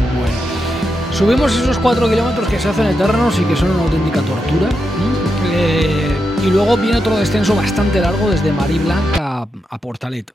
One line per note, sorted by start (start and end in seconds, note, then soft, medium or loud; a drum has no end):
0.00 0.24 C2 medium
0.00 0.14 C3 medium
0.00 0.26 C3 medium
0.00 0.26 E3 medium
0.00 0.16 G3 medium
0.00 0.15 G3 medium
0.00 0.15 C4 medium
0.00 0.14 E4 medium
0.00 0.13 E4 medium
0.00 0.84 G4 medium
0.00 0.12 G4 medium
0.14 0.27 G3 medium
0.14 0.28 G3 medium
0.14 0.27 C4 medium
0.14 0.26 E4 medium
0.14 0.27 E4 medium
0.14 0.26 G4 medium
0.27 0.46 E1 loud
0.27 0.82 E3 medium
0.27 1.11 E3 medium
0.27 0.58 G3 medium
0.27 0.82 B3 medium
0.27 0.56 B3 medium
0.27 0.83 E4 medium
0.27 0.83 E4 loud
0.27 0.55 E4 medium
0.27 0.84 G4 loud
0.27 1.41 D5 medium
0.27 kick loud
0.27 crash loud
0.31 0.85 B4 loud
0.55 0.73 E1 medium
0.55 0.83 G3 medium
0.55 0.83 B3 medium
0.55 0.84 E4 medium
0.82 1.01 E1 medium
0.82 1.92 E3 medium
0.82 1.68 G3 medium
0.82 1.36 B3 medium
0.82 1.66 B3 medium
0.82 1.12 E4 medium
0.82 1.64 E4 medium
0.82 2.20 G4 medium
0.82 1.11 G4 medium
0.82 1.09 B4 medium
0.82 snare loud
0.82 open hi-hat medium
1.10 1.29 E1 medium
1.10 1.37 E4 medium
1.10 1.38 G4 medium
1.10 1.39 B4 medium
1.34 2.47 E3 medium
1.34 2.47 B3 medium
1.34 2.50 E5 loud
1.34 kick medium
1.38 1.57 E1 medium
1.38 2.22 E4 medium
1.38 2.22 G4 medium
1.38 1.64 B4 medium
1.38 2.19 B4 medium
1.38 open hi-hat medium
1.65 1.84 E1 medium
1.65 1.94 G3 medium
1.65 1.93 B3 medium
1.65 1.94 E4 medium
1.65 2.20 B4 medium
1.65 kick medium
1.93 2.31 E1 medium
1.93 2.47 E3 medium
1.93 2.24 G3 medium
1.93 2.22 B3 medium
1.93 2.20 E4 medium
1.93 snare loud
1.93 open hi-hat medium
2.20 2.49 B3 medium
2.20 2.48 E4 medium
2.20 2.49 E4 medium
2.20 2.99 G4 medium
2.20 2.50 G4 medium
2.20 2.47 B4 medium
2.24 2.51 G3 medium
2.46 2.67 D2 medium
2.46 3.31 D3 medium
2.46 3.04 D3 medium
2.46 3.32 F#3 medium
2.46 3.02 A3 loud
2.46 3.03 D4 loud
2.46 2.73 C5 medium
2.46 kick loud
2.46 open hi-hat medium
2.50 2.79 A3 loud
2.50 2.78 C4 medium
2.50 3.04 F#4 medium
2.50 2.76 F#4 loud
2.50 3.05 C5 medium
2.74 2.96 D2 medium
2.74 3.06 F#4 medium
2.74 3.03 B4 medium
2.79 3.06 A3 medium
2.79 3.06 C4 medium
2.90 snare soft
3.03 3.24 D2 medium
3.03 4.13 D3 medium
3.03 3.35 A3 medium
3.03 3.90 A3 medium
3.03 3.35 D4 medium
3.03 3.33 F#4 medium
3.03 4.42 A4 medium
3.03 3.33 C5 medium
3.03 3.31 C5 medium
3.03 snare medium
3.03 open hi-hat medium
3.07 3.88 C4 medium
3.07 3.87 F#4 medium
3.29 3.51 G2 medium
3.29 3.62 C5 medium
3.29 3.83 D5 medium
3.34 3.61 A3 medium
3.34 3.62 D4 medium
3.34 3.62 F#4 medium
3.59 3.78 D2 medium
3.59 4.70 D3 medium
3.59 4.70 F#3 medium
3.59 4.45 A3 medium
3.59 4.44 D4 medium
3.59 4.41 F#4 loud
3.59 3.86 C5 medium
3.59 kick medium
3.59 open hi-hat soft
3.63 4.41 C5 loud
3.87 4.06 D2 medium
3.87 4.15 A3 medium
3.87 4.15 C4 medium
3.87 4.16 F#4 medium
3.87 4.42 C5 medium
3.87 kick medium
4.15 4.35 G2 medium
4.15 4.69 D3 medium
4.15 4.45 A3 medium
4.15 4.44 C4 medium
4.15 4.42 F#4 medium
4.15 snare loud
4.15 open hi-hat medium
4.42 4.63 D2 medium
4.42 4.72 A3 medium
4.42 4.71 A3 medium
4.42 4.71 C4 medium
4.42 4.72 D4 medium
4.42 4.69 F#4 medium
4.42 4.70 F#4 medium
4.42 5.30 A4 medium
4.42 4.69 C5 medium
4.70 4.90 G1 medium
4.70 6.91 G2 loud
4.70 5.27 D3 loud
4.70 5.81 G3 medium
4.70 5.00 G3 medium
4.70 5.25 B3 medium
4.70 5.00 B3 medium
4.70 5.27 D4 medium
4.70 4.99 D4 medium
4.70 5.26 F4 medium
4.70 5.28 G4 medium
4.70 4.98 G4 loud
4.70 5.29 B4 loud
4.70 5.83 D5 medium
4.70 kick loud
4.70 open hi-hat medium
4.98 5.17 G1 medium
4.98 5.26 G3 medium
4.98 5.27 B3 medium
4.98 5.27 D4 medium
4.98 5.29 G4 medium
5.12 snare soft
5.25 5.45 G1 medium
5.25 6.12 G3 medium
5.25 5.82 B3 medium
5.25 6.12 B3 medium
5.25 5.58 D4 medium
5.25 6.10 D4 medium
5.25 6.66 G4 medium
5.25 5.56 G4 medium
5.25 6.10 G4 medium
5.25 5.54 B4 medium
5.25 snare loud
5.25 open hi-hat medium
5.54 5.73 G1 medium
5.54 5.84 G4 medium
5.54 5.84 B4 medium
5.59 5.82 D4 medium
5.81 6.01 G1 loud
5.81 6.92 G3 medium
5.81 6.93 B3 medium
5.81 6.67 D4 medium
5.81 6.67 G4 loud
5.81 6.10 B4 loud
5.81 6.64 B4 medium
5.81 6.68 E5 medium
5.81 kick loud
5.81 open hi-hat medium
6.10 6.29 G1 medium
6.10 6.38 G3 medium
6.10 6.39 B3 medium
6.10 6.39 D4 medium
6.10 6.40 G4 medium
6.10 6.97 B4 medium
6.10 kick medium
6.38 6.76 G1 medium
6.38 6.68 G3 medium
6.38 6.67 B3 medium
6.38 6.65 D4 medium
6.38 6.65 G4 medium
6.38 snare loud
6.38 open hi-hat medium
6.65 6.92 G3 medium
6.65 6.92 B3 medium
6.65 6.93 D4 medium
6.65 6.93 G4 medium
6.65 6.97 G4 medium
6.65 6.94 G4 medium
6.65 6.94 B4 medium
6.65 6.96 F5 medium
6.92 7.12 G1 medium
6.92 7.48 G2 medium
6.92 7.49 D3 medium
6.92 7.76 G3 medium
6.92 7.21 G3 loud
6.92 7.20 B3 medium
6.92 7.48 B3 medium
6.92 7.20 D4 medium
6.92 7.49 D4 medium
6.92 7.50 F4 medium
6.92 7.18 G4 loud
6.92 7.50 G4 loud
6.92 7.52 B4 loud
6.92 8.57 G5 medium
6.92 kick loud
6.92 open hi-hat medium
7.20 7.40 G1 medium
7.20 7.46 G3 soft
7.20 7.47 B3 medium
7.20 7.48 D4 medium
7.20 7.49 G4 medium
7.47 7.68 G1 medium
7.47 8.34 G3 medium
7.47 8.33 B3 medium
7.47 8.05 B3 medium
7.47 8.32 D4 medium
7.47 7.80 D4 medium
7.47 8.31 G4 medium
7.47 8.05 G4 medium
7.47 snare loud
7.47 open hi-hat medium
7.52 7.79 G4 medium
7.52 7.77 B4 medium
7.77 7.96 C2 medium
7.77 8.06 D4 medium
7.77 8.06 G4 medium
7.77 8.07 B4 medium
8.05 8.24 G1 medium
8.05 9.14 G3 loud
8.05 9.15 B3 medium
8.05 8.92 D4 medium
8.05 8.90 G4 medium
8.05 8.32 B4 medium
8.05 8.88 B4 medium
8.05 kick medium
8.05 open hi-hat medium
8.32 8.51 G1 medium
8.32 8.58 G3 medium
8.32 8.59 B3 medium
8.32 8.60 D4 medium
8.32 8.61 G4 medium
8.32 8.88 B4 medium
8.32 kick medium
8.59 8.79 C2 medium
8.59 8.88 G3 medium
8.59 8.88 B3 medium
8.59 8.87 D4 medium
8.59 8.85 G4 medium
8.59 snare loud
8.59 open hi-hat medium
8.87 9.15 D2 medium
8.87 9.15 G3 soft
8.87 9.15 B3 medium
8.87 9.14 D4 medium
8.87 9.14 G4 medium
8.87 9.16 G4 medium
8.87 9.15 B4 medium
8.87 9.15 D5 medium
8.91 9.17 D4 medium
8.91 9.16 G4 medium
9.14 9.18 C3 loud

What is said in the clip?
Bueno. Subimos esos cuatro kilómetros que se hacen eternos y que son una auténtica tortura. Eh, y luego viene otro descenso bastante largo desde Mariblanc a, a Portalet.